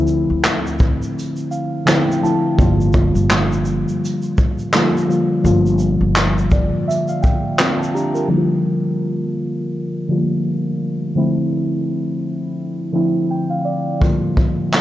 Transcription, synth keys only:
0.00 1.06 D3 medium
0.00 1.06 F3 medium
0.00 1.07 A3 medium
0.00 1.07 C4 medium
0.00 1.11 E4 medium
1.51 1.85 F5 medium
1.85 2.20 D3 medium
1.85 2.20 F3 medium
1.85 2.20 A3 medium
1.85 2.21 C4 medium
1.85 2.21 E4 medium
1.85 2.20 G5 medium
2.21 2.56 D3 medium
2.21 2.56 F3 medium
2.21 2.56 A3 medium
2.21 2.57 C4 medium
2.21 2.57 E4 medium
2.21 2.56 A5 medium
2.58 3.92 D3 medium
2.58 3.92 F3 medium
2.58 3.92 G3 medium
2.58 3.93 A#3 medium
2.58 3.93 F4 loud
4.72 5.06 D3 medium
4.72 5.06 F3 medium
4.72 5.07 G3 medium
4.72 5.07 A#3 medium
4.72 5.08 F4 medium
5.07 5.41 D3 medium
5.07 5.42 F3 medium
5.07 5.42 G3 medium
5.07 5.42 A#3 medium
5.07 5.43 F4 medium
5.42 6.77 D3 medium
5.42 6.77 F3 medium
5.42 6.78 G3 medium
5.42 6.78 A#3 medium
5.42 6.79 F4 medium
6.52 6.85 D5 medium
6.88 7.07 E5 medium
7.09 7.22 F5 medium
7.22 7.56 G5 medium
7.58 7.93 C4 medium
7.58 7.92 F4 medium
7.58 7.77 G5 medium
7.79 7.93 A5 medium
7.94 8.14 D4 medium
7.94 8.14 G4 medium
7.94 8.28 A#5 medium
8.14 8.36 F4 soft
8.14 8.49 A#4 medium
8.28 9.62 D3 medium
8.28 9.63 F3 medium
8.28 9.63 G3 medium
8.28 9.64 A#3 medium
8.28 8.38 E4 medium
8.37 9.67 F4 medium
10.08 11.09 D3 medium
10.08 11.09 F3 medium
10.08 11.09 G3 medium
10.08 10.17 A3 soft
10.08 11.10 F4 medium
10.17 11.13 A#3 medium
11.15 12.49 D3 medium
11.15 12.49 F3 medium
11.15 12.50 A3 medium
11.15 12.50 C4 medium
11.15 12.50 E4 medium
12.92 13.94 D3 medium
12.92 13.94 F3 medium
12.92 13.94 A3 medium
12.92 13.95 C4 medium
12.92 13.95 E4 medium
13.31 13.49 G5 medium
13.50 13.65 F5 medium
13.65 13.99 D5 medium
14.00 14.80 D3 medium
14.00 14.80 F3 medium
14.00 14.80 G3 medium
14.00 14.09 A3 medium
14.00 14.80 F4 medium
14.09 14.80 A#3 medium

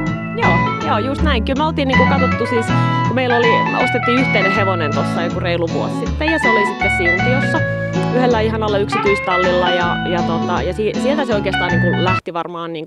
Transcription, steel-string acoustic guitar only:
0.06 0.78 A2 medium
0.42 0.65 E3 medium
0.42 0.66 A3 loud
0.42 0.66 C#4 loud
0.42 0.65 F#4 loud
0.66 0.81 C#4 soft
0.66 0.80 F#4 medium
0.81 1.17 G#2 medium
1.19 1.55 F#2 loud
1.56 2.28 E2 medium
1.92 2.15 E3 medium
1.92 2.16 G#3 loud
1.92 2.16 C#4 loud
1.92 2.16 E4 medium
2.17 2.31 C#4 medium
2.17 2.30 E4 medium
2.32 3.04 B2 medium
2.67 2.90 E3 medium
2.67 2.91 G#3 medium
2.67 2.91 C#4 medium
2.67 2.90 E4 medium
2.91 3.06 C#4 medium
2.91 3.05 E4 medium
3.04 3.78 A2 medium
3.42 3.65 E3 medium
3.42 3.66 A3 medium
3.42 3.66 C#4 loud
3.42 3.64 F#4 loud
3.66 3.81 C#4 medium
3.66 3.80 F#4 medium
3.79 4.53 E2 medium
4.17 4.40 E3 medium
4.17 4.41 A3 medium
4.17 4.41 C#4 medium
4.17 4.40 F#4 loud
4.41 4.56 C#4 medium
4.41 4.55 F#4 medium
4.54 5.27 A2 medium
4.92 5.15 E3 medium
4.92 5.16 A3 loud
4.92 5.16 C#4 loud
4.92 5.13 F#4 loud
5.15 5.31 C#4 medium
5.15 5.30 F#4 medium
5.30 6.03 E2 medium
5.67 5.90 E3 medium
5.67 5.91 A3 medium
5.67 5.91 C#4 loud
5.67 5.90 F#4 loud
5.91 6.06 C#4 medium
5.91 6.05 F#4 medium
6.06 6.41 D3 medium
6.42 6.65 D3 medium
6.42 6.66 A3 medium
6.42 6.66 B3 medium
6.42 6.64 F#4 loud
6.66 6.81 B3 soft
6.66 6.80 F#4 medium
6.80 7.53 A2 medium
7.17 7.40 D3 medium
7.17 7.41 A3 medium
7.17 7.41 B3 loud
7.17 7.39 F#4 loud
7.41 7.56 B3 medium
7.41 7.55 F#4 medium
7.56 8.28 A2 medium
7.93 8.30 E3 medium
7.93 8.30 A3 medium
7.93 8.30 C#4 medium
7.93 8.31 F#4 loud
8.31 8.67 B2 medium
8.68 9.05 C#3 medium
9.06 9.41 D3 medium
9.42 9.66 D3 medium
9.42 9.66 A3 loud
9.42 9.67 B3 loud
9.42 9.65 F#4 loud
9.66 9.81 B3 medium
9.66 9.80 F#4 medium
9.80 10.53 A2 medium
10.18 10.41 D3 medium
10.18 10.41 A3 medium
10.18 10.42 B3 medium
10.18 10.41 F#4 loud
10.42 10.57 B3 medium
10.42 10.56 F#4 medium
10.57 10.93 D3 medium
10.94 11.16 D3 medium
10.94 11.17 A3 loud
10.94 11.17 B3 loud
10.94 11.17 F#4 medium
11.18 11.32 B3 soft
11.18 11.31 F#4 medium
11.31 11.68 C#3 medium
11.70 12.06 B2 medium
12.07 12.19 A2 medium

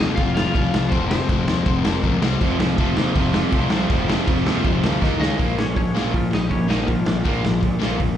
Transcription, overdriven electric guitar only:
0.00 0.16 F2 medium
0.00 0.16 C3 loud
0.00 0.17 F3 medium
0.17 0.35 F2 medium
0.17 0.35 C3 loud
0.17 0.36 F3 loud
0.36 0.53 F2 medium
0.36 0.54 C3 loud
0.36 0.54 F3 medium
0.55 0.71 F2 loud
0.55 0.72 C3 loud
0.55 0.72 F3 loud
0.72 0.90 F2 medium
0.72 0.90 C3 loud
0.72 0.91 F3 loud
0.91 1.08 F2 loud
0.91 1.09 C3 loud
0.91 1.09 F3 loud
1.09 1.27 F2 medium
1.09 1.28 C3 loud
1.09 1.29 F3 medium
1.29 1.46 F2 medium
1.29 1.48 C3 loud
1.29 1.48 F3 loud
1.48 1.64 F2 medium
1.48 1.65 C3 medium
1.48 1.65 F3 medium
1.65 1.83 F2 medium
1.65 1.84 C3 loud
1.65 1.84 F3 loud
1.84 2.01 F2 medium
1.84 2.02 C3 medium
1.84 2.02 F3 loud
2.02 2.20 F2 loud
2.02 2.20 C3 loud
2.02 2.21 F3 loud
2.22 2.39 C3 loud
2.22 2.40 G3 loud
2.22 5.01 C4 loud
2.40 2.59 F2 loud
2.40 2.59 C3 loud
2.40 2.59 F3 loud
2.59 2.76 F2 medium
2.59 2.77 C3 medium
2.59 2.77 F3 medium
2.77 2.95 F2 loud
2.77 2.96 C3 loud
2.77 2.97 F3 loud
2.96 3.13 F2 medium
2.96 3.13 C3 medium
2.96 3.14 F3 loud
3.14 3.31 F2 loud
3.14 3.31 C3 loud
3.14 3.32 F3 loud
3.32 3.49 F2 medium
3.32 3.50 C3 medium
3.32 3.50 F3 medium
3.50 3.69 F2 loud
3.50 3.70 C3 loud
3.50 3.70 F3 loud
3.70 3.88 F2 medium
3.70 3.88 C3 medium
3.70 3.89 F3 loud
3.89 4.06 F2 loud
3.89 4.07 C3 loud
3.89 4.07 F3 loud
4.07 4.25 F2 medium
4.07 4.26 C3 medium
4.07 4.26 F3 loud
4.26 4.45 F2 loud
4.26 4.44 C3 loud
4.26 4.45 F3 loud
4.46 4.62 F2 medium
4.46 4.63 C3 loud
4.46 4.63 F3 loud
4.63 4.82 F2 loud
4.63 4.82 C3 loud
4.63 4.82 F3 loud
4.83 5.00 F2 medium
4.83 5.00 C3 medium
4.83 5.01 F3 medium
5.00 5.18 D#3 loud
5.00 5.19 A#3 loud
5.00 5.19 D#4 loud
5.18 5.37 C#3 loud
5.18 5.37 G#3 loud
5.18 5.37 C#4 loud
5.37 5.56 A#2 medium
5.37 5.56 F3 medium
5.37 5.56 A#3 loud
5.57 5.74 A#2 medium
5.57 5.74 F3 medium
5.77 5.93 A#2 medium
5.77 5.93 F3 medium
5.95 6.12 A#2 medium
5.95 6.12 F3 medium
5.95 6.13 A#3 medium
6.13 6.30 A#2 medium
6.13 6.30 F3 medium
6.31 6.48 A#2 medium
6.31 6.48 F3 medium
6.49 6.67 A#2 medium
6.49 6.67 F3 medium
6.68 6.85 A#2 medium
6.68 6.86 F3 loud
6.68 6.87 A#3 loud
6.87 7.04 A#2 medium
6.87 7.04 F3 medium
7.06 7.23 A#2 medium
7.06 7.23 F3 medium
7.24 7.41 A#2 medium
7.24 7.41 F3 loud
7.24 7.43 A#3 loud
7.42 7.59 A#2 medium
7.42 7.60 F3 medium
7.61 7.78 A#2 medium
7.61 7.78 F3 medium
7.79 7.97 A#2 medium
7.79 7.97 F3 medium
7.79 7.98 A#3 medium
7.98 8.16 A#2 medium
7.98 8.16 F3 medium

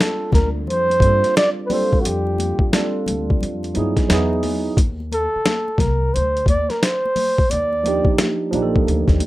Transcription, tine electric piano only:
0.00 0.28 G3 medium
0.00 0.29 C4 medium
0.00 0.30 D4 medium
0.00 0.30 F4 medium
0.00 0.31 A4 medium
1.01 1.28 G3 medium
1.01 1.29 C4 medium
1.01 1.29 D4 medium
1.01 1.30 F4 medium
1.06 1.31 A4 medium
1.69 1.96 G3 medium
1.69 1.97 C4 medium
1.69 1.97 D4 medium
1.69 1.98 F4 medium
1.74 1.99 A4 medium
2.72 2.99 G3 medium
2.72 2.99 C4 medium
2.72 3.00 D4 medium
2.72 3.01 F4 medium
2.76 3.01 A4 medium
3.74 4.07 F#3 medium
3.74 4.08 B3 medium
3.74 4.09 D#4 medium
3.74 4.10 E4 medium
3.78 4.12 G#4 medium
4.08 4.51 F#3 medium
4.08 4.52 B3 medium
4.08 4.52 D#4 medium
4.08 4.53 E4 medium
4.13 4.54 G#4 medium
7.83 8.50 F3 medium
7.83 8.51 A#3 medium
7.83 8.52 D4 medium
7.83 8.53 D#4 medium
7.88 8.54 G4 medium
8.51 9.27 F3 medium
8.51 9.27 A#3 medium
8.51 9.27 D4 medium
8.51 9.27 D#4 medium
8.55 8.62 G4 medium
8.62 9.27 A4 medium

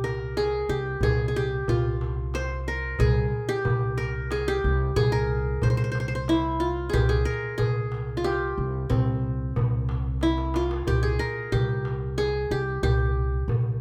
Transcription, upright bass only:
0.00 0.65 C2 medium
0.69 1.00 C2 medium
1.01 1.63 C2 medium
1.68 2.95 C2 medium
3.00 3.30 C2 medium
3.65 4.60 C2 medium
4.64 4.94 C2 medium
4.96 5.58 C2 medium
5.63 6.90 C2 medium
6.94 7.24 C2 medium
7.59 8.53 C2 medium
8.58 8.88 C2 medium
8.91 9.52 C2 medium
9.57 10.83 C2 medium
10.87 11.17 C2 medium
11.52 12.47 C2 medium
12.51 12.81 C2 medium
12.83 13.45 C2 medium
13.48 13.81 C2 medium

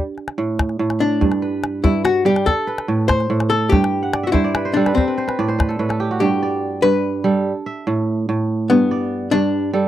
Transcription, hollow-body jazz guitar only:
0.00 0.14 D5 medium
1.00 1.86 D4 medium
1.84 2.04 E4 medium
2.05 2.26 F#4 medium
2.26 2.47 G4 medium
2.46 3.08 A4 medium
3.08 3.49 C5 loud
3.50 3.72 A4 medium
3.69 4.27 G4 medium
4.27 4.32 F#4 medium
4.32 4.76 E4 medium
4.74 4.94 D4 medium
4.95 5.95 C4 medium
6.20 6.85 G4 medium
6.82 7.21 B4 loud
8.70 9.28 B3 medium
9.31 9.70 D4 loud

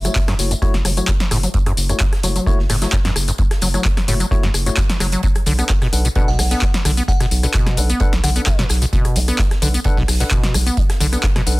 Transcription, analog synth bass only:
0.39 0.55 F#1 loud
0.74 0.81 F#1 loud
0.85 1.01 F#1 loud
1.31 1.47 F#1 medium
1.77 1.93 F#1 loud
2.23 2.39 F#1 loud
2.59 2.66 F#1 medium
2.70 2.85 F#1 loud
3.16 3.32 F#1 medium
3.62 3.78 F#1 loud
4.08 4.24 F#1 loud
4.43 4.51 F#1 medium
4.54 4.70 F#1 loud
5.00 5.16 F#1 medium
5.47 5.62 B1 loud
5.93 6.09 B1 loud
6.28 6.35 B1 medium
6.39 6.55 B1 loud
6.85 7.01 B1 loud
7.31 7.47 B1 loud
7.77 7.93 B1 loud
8.13 8.20 B1 loud
8.24 8.39 B1 loud
8.70 8.86 B1 medium
9.16 9.32 B1 loud
9.62 9.78 B1 loud
9.97 10.05 B1 loud
10.08 10.24 B1 loud
10.54 10.70 B1 medium
11.00 11.16 B1 loud
11.47 11.59 B1 medium

